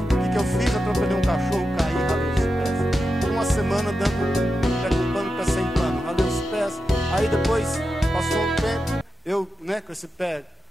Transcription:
Already playing: cello G#3, steel-string acoustic guitar E4, felt piano E4 F#4 A4 B4
0.09 picked electric bass B1, steel-string acoustic guitar B2 F#3 B3 C#4 F#4, felt piano B2 C#4 F#4 B4, cello F#3, kick, closed hi-hat
0.38 steel-string acoustic guitar B3 C#4 F#4, closed hi-hat, floor tom
0.53 picked electric bass B1, felt piano C#4 F#4 B4
0.66 picked electric bass B1, steel-string acoustic guitar F#3 B3 C#4 F#4, cello F#3, kick, snare, clap, closed hi-hat
0.94 steel-string acoustic guitar B3 C#4 F#4, felt piano C#4 F#4 B4, closed hi-hat, floor tom
1.23 picked electric bass B1, steel-string acoustic guitar B2 F#3 B3 C#4 F#4, kick, closed hi-hat
1.51 steel-string acoustic guitar B3 C#4 F#4, closed hi-hat
1.79 picked electric bass C#2, steel-string acoustic guitar F#3 B3 C#4 F#4, cello B3, kick, snare, clap, closed hi-hat
1.95 felt piano C#4 F#4 B4
2.08 picked electric bass E1, steel-string acoustic guitar B3 C#4 F#4, felt piano C#4 F#4 G#4, closed hi-hat
2.36 picked electric bass F#1, steel-string acoustic guitar F#2 C#3 F#3 A#3 C#4 F#4, cello A#3, felt piano C#4 F#4 A#4, kick, closed hi-hat
2.64 steel-string acoustic guitar F#3 A#3 C#4 F#4, closed hi-hat
2.79 picked electric bass F#1, felt piano C#4 F#4 A#4
2.93 picked electric bass F#1, steel-string acoustic guitar F#3 A#3 C#4 F#4, cello A#3, kick, snare, clap, closed hi-hat
3.22 steel-string acoustic guitar F#3 A#3 C#4 F#4, felt piano C#4 F#4 A#4, cello C#4, closed hi-hat, floor tom
3.50 picked electric bass F#1, steel-string acoustic guitar F#2 C#3 F#3 A#3 C#4 F#4, cello A#3, kick, closed hi-hat
3.78 steel-string acoustic guitar F#3 A#3 C#4 F#4, closed hi-hat
4.06 picked electric bass F#1, steel-string acoustic guitar F#3 A#3 C#4 F#4, kick, snare, clap, closed hi-hat
4.20 felt piano C#4 F#4 G#4
4.34 picked electric bass A#1, steel-string acoustic guitar F#3 A#3 C#4 F#4, felt piano C#4 F#4 C#5, closed hi-hat
4.63 picked electric bass B1, steel-string acoustic guitar B2 E3 B3 E4 F#4, felt piano B2 E4 F#4 B4, cello B3, kick, snare, crash
4.90 picked electric bass B1, steel-string acoustic guitar B3 E4 F#4, felt piano E4 F#4, kick, snare
5.47 picked electric bass B1, steel-string acoustic guitar B3 E4 F#4, felt piano E4 F#4, kick, snare
5.75 picked electric bass B1, steel-string acoustic guitar B2 E3 B3 E4 F#4, felt piano E4 F#4, kick, snare
6.18 picked electric bass B1, steel-string acoustic guitar B3 E4 F#4, felt piano E4 F#4 B4, kick, snare, crash
6.89 picked electric bass E1, felt piano E3 E4 F#4 B4, cello B3, analog synth pad B4 E5 F#5 E6, kick, crash
7.18 cello C#4, closed hi-hat, floor tom
7.32 picked electric bass E1, felt piano E4 F#4 B4
7.45 picked electric bass E1, kick, snare, clap, closed hi-hat
7.74 cello D#4, closed hi-hat
8.02 picked electric bass E1, cello E4, kick, closed hi-hat
8.30 felt piano E4 F#4 B4, closed hi-hat
8.58 picked electric bass E1, cello C#4, kick, snare, clap, closed hi-hat
8.87 picked electric bass A1, cello C#4, closed hi-hat

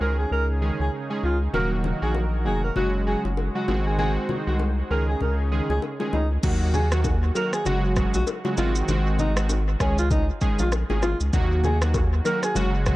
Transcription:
0.00 sub bass C#2, analog synth pad C#3 C#4 D#4 G#4, synth keys D#3 G#3 C#4 G#4, alto saxophone A#4
0.19 alto saxophone G#4
0.31 sub bass C#2, alto saxophone A#4
0.61 synth keys D#3 G#3 C#4 G#4
0.79 sub bass C#2, alto saxophone G#4
1.10 synth keys D#3 G#3 C#4 G#4
1.23 sub bass C#2, alto saxophone F4
1.53 sub bass D#1, synth keys D#3 F#3 A#3 F#4, analog synth pad D#3 F#4 A#4, alto saxophone A#4, low conga
1.84 low bongo, low conga
2.02 sub bass A#1, synth keys D#3 F#3 A#3 F#4, alto saxophone G#4
2.15 high bongo
2.45 sub bass F1, synth keys D#3 F#3 A#3 F#4, alto saxophone G#4
2.64 alto saxophone A#4
2.76 sub bass F#1, synth keys C#3 F#3 G#3 F#4, analog synth pad G#3 C#4, alto saxophone F#4, low conga
3.06 synth keys C#3 F#3 G#3 F#4, alto saxophone G#4
3.24 sub bass F#1, low bongo
3.37 high bongo
3.55 synth keys C#3 F#3 G#3 F#4, alto saxophone F#4
3.68 sub bass G#1, synth keys D#3 G#3 C4 F#4, analog synth pad D#4 C5, low bongo
3.86 alto saxophone G#4
3.98 synth keys D#3 G#3 C4 F#4, alto saxophone G#4, low conga
4.29 low bongo, low conga
4.47 sub bass C2, synth keys D#3 G#3 C4 F#4, alto saxophone F#4
4.59 high bongo
4.90 sub bass C#2, analog synth pad C#3 C#4 D#4 G#4, synth keys D#3 G#3 C#4 G#4, alto saxophone A#4
5.09 alto saxophone G#4
5.21 sub bass C#2, alto saxophone A#4, low conga
5.51 synth keys D#3 G#3 C#4 G#4
5.69 sub bass C#2, alto saxophone G#4, low bongo
5.82 high bongo
6.00 synth keys D#3 G#3 C#4 G#4, low bongo
6.13 sub bass C#2, alto saxophone D#4, low bongo
6.43 sub bass D#2, synth keys D#3 F#3 A#3 F#4, kick, crash, low conga, shaker
6.74 alto saxophone G#4, low conga, shaker
6.92 synth keys D#3 F#3 A#3 F#4, cross-stick, shaker
7.04 kick, high bongo, shaker
7.35 synth keys D#3 F#3 A#3 F#4, alto saxophone A#4, high bongo, shaker
7.53 alto saxophone G#4, cross-stick, shaker
7.65 sub bass F#1, synth keys C#3 F#3 G#3 F#4, alto saxophone F#4, low conga, shaker
7.96 synth keys C#3 F#3 G#3 F#4, kick, cross-stick, shaker
8.14 sub bass A#1, alto saxophone F#4, low bongo, shaker
8.27 high bongo, shaker
8.45 synth keys C#3 F#3 G#3 F#4, low bongo
8.57 sub bass G#1, synth keys D#3 G#3 C4 F#4, alto saxophone F4, low bongo, shaker
8.75 shaker
8.88 sub bass G#1, synth keys D#3 G#3 C4 F#4, low conga, shaker
9.19 alto saxophone D#4, low conga, shaker
9.36 synth keys D#3 G#3 C4 F#4, cross-stick, shaker
9.49 high bongo, shaker
9.80 sub bass C#2, synth keys D#3 G#3 C#4 G#4, alto saxophone C#4, kick, cross-stick, high bongo, shaker
9.98 alto saxophone F4, shaker
10.11 alto saxophone D#4, kick, low conga, shaker
10.41 synth keys D#3 G#3 C#4 G#4, kick, shaker
10.59 sub bass A#1, alto saxophone F4, low bongo, shaker
10.72 cross-stick, high bongo, shaker
10.90 sub bass G#1, synth keys D#3 G#3 C#4 G#4, low bongo
11.03 alto saxophone F4, cross-stick, low bongo, shaker
11.20 sub bass C#2, shaker
11.33 sub bass D#2, synth keys D#3 F#3 A#3 F#4, kick, low conga, shaker
11.64 alto saxophone G#4, low conga, shaker
11.81 synth keys D#3 F#3 A#3 F#4, cross-stick, shaker
11.94 kick, high bongo, shaker
12.25 synth keys D#3 F#3 A#3 F#4, alto saxophone A#4, high bongo, shaker
12.43 alto saxophone G#4, cross-stick, shaker
12.55 sub bass F#1, synth keys C#3 F#3 G#3 F#4, alto saxophone F#4, low conga, shaker
12.86 synth keys C#3 F#3 G#3 F#4, kick, cross-stick, shaker

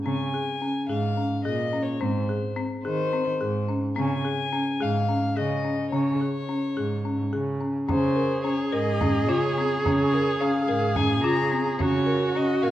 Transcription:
0.05 cello C#3, marimba C4, violin G#5
0.34 marimba G#4
0.62 marimba C#4
0.89 cello G#2, marimba G#4, violin F5
1.17 marimba C#4
1.45 cello A#2, marimba G#4, violin D#5
1.73 marimba C#4
1.83 violin C#5
2.00 cello G#2, marimba C4, violin C5
2.29 marimba G#4
2.56 marimba C4
2.84 cello D#3, marimba G#4, violin C5
3.13 marimba C4
3.41 cello G#2, marimba G#4
3.69 marimba C#4
3.96 cello C#3, marimba C4, violin G#5
4.25 marimba G#4
4.53 marimba C#4
4.80 cello G#2, marimba G#4, violin F5
5.08 marimba C#4
5.37 cello C#3, marimba G#4, violin D#5
5.65 marimba C#4
5.92 cello C#3, marimba C#4, violin C#5
6.21 marimba G#4
6.49 marimba C#4
6.77 cello G#2, marimba G#4
7.05 marimba C#4
7.33 cello C#3, marimba G#4
7.60 marimba C#4
7.88 cello C#3, marimba C#4, viola G#4, violin C5, frame drum
8.16 marimba A#4
8.44 marimba C#4, violin C#5
8.72 cello G#2, marimba A#4, violin D#5
9.01 marimba C#4, frame drum
9.28 cello C#3, marimba F4, violin C#5, frame drum
9.58 marimba C4
9.85 cello C#3, marimba C#4, violin C#5, frame drum
10.14 marimba A#4
10.41 marimba C#4, violin F5
10.69 cello G#2, marimba A#4
10.96 marimba C#4, violin G#5, frame drum
11.24 cello C#3, marimba F4, violin A#5, frame drum
11.52 marimba C4
11.79 cello C#3, marimba C#4, viola F#4, violin C#5, frame drum
12.06 marimba A#4
12.35 marimba C#4, violin D#5
12.63 cello A#2, marimba A#4, violin F5

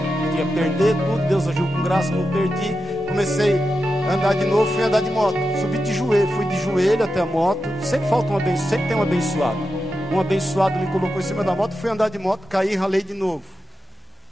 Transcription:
Already playing: harp C#3 F3 A#3, violin section D#4 F4, french horn D#4
0.04 clean electric guitar A#4, marimba C#6
0.23 clean electric guitar F4, marimba A#4
0.42 harp F3, marimba F5
0.61 clean electric guitar C#4, marimba A#4
0.79 harp C#3, clean electric guitar F4, marimba C#6
0.99 clean electric guitar D#4, marimba C#5
1.17 clean electric guitar F4, marimba D#5
1.37 marimba F5
1.56 harp F3, clean electric guitar A#4, marimba A#5
1.74 harp A#3, clean electric guitar F4, marimba C#6
1.94 harp F3, marimba D#5, clean electric guitar D#5
2.12 clean electric guitar C#4, marimba A#4
2.32 french horn F#4, violin section F#4 D5, clean electric guitar A4, marimba C#6
2.51 clean electric guitar F#4, marimba A4
2.70 harp F#3, marimba F#5
2.88 marimba A4
3.08 harp C#3, clean electric guitar F#4
3.27 clean electric guitar D4, marimba C#5
3.46 clean electric guitar F#4, marimba D5
3.65 marimba F#5
3.83 clean electric guitar A4, marimba A5
4.02 harp A3, clean electric guitar F#4, marimba C#6
4.21 harp F#3, clean electric guitar D5, marimba D5
4.41 clean electric guitar C#4, marimba A4
4.60 clean electric guitar A4, marimba C#6
4.79 clean electric guitar F#4, marimba A4
4.96 harp F#3, marimba F#5
5.17 marimba A4
5.35 harp C#3, clean electric guitar F#4
5.54 clean electric guitar D4, marimba C#5
5.73 clean electric guitar F#4, marimba D5
5.92 marimba F#5
6.12 clean electric guitar A4, marimba A5
6.30 harp A3, clean electric guitar F#4, marimba C#6
6.50 harp F#3, clean electric guitar D5, marimba D5
6.69 clean electric guitar C#4, marimba A4
6.87 violin section C#4 D#4, french horn D#4, clean electric guitar F#4, marimba B5
7.06 clean electric guitar F4, marimba B4
7.28 marimba F5
7.45 marimba B4
7.63 harp C#3, clean electric guitar F4
7.83 clean electric guitar D#4, marimba C#5
8.02 clean electric guitar F4, marimba D#5
8.21 marimba F5
8.39 clean electric guitar F#4, marimba F#5
8.58 harp F#3, clean electric guitar F4, marimba B5
8.78 harp F3, clean electric guitar C#5
8.96 clean electric guitar C#4, marimba B4
9.14 clean electric guitar F#4, marimba B5
9.35 clean electric guitar F4, marimba B4
9.54 marimba F5
9.72 marimba B4
9.92 harp C#3, clean electric guitar F4
10.10 clean electric guitar D#4, marimba C#5
10.28 clean electric guitar F4, marimba D#5
10.48 marimba F5
10.67 clean electric guitar F#4, marimba F#5
10.85 harp F#3, clean electric guitar F4, marimba B5
11.05 harp F3, clean electric guitar C#5
11.24 clean electric guitar C#4, marimba B4
11.42 harp F3, clean electric guitar F4, marimba D#5

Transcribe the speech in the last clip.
que ia perder tudo, Deus agiu com graça, não perdi. Comecei andar de novo, fui andar de moto. Subi de joelho, fui de joelho até a moto. Sempre falta um abençoado, sempre tem um abençoado. Um abençoado me colocou em cima da moto, fui andar de moto, caí, ralei de novo.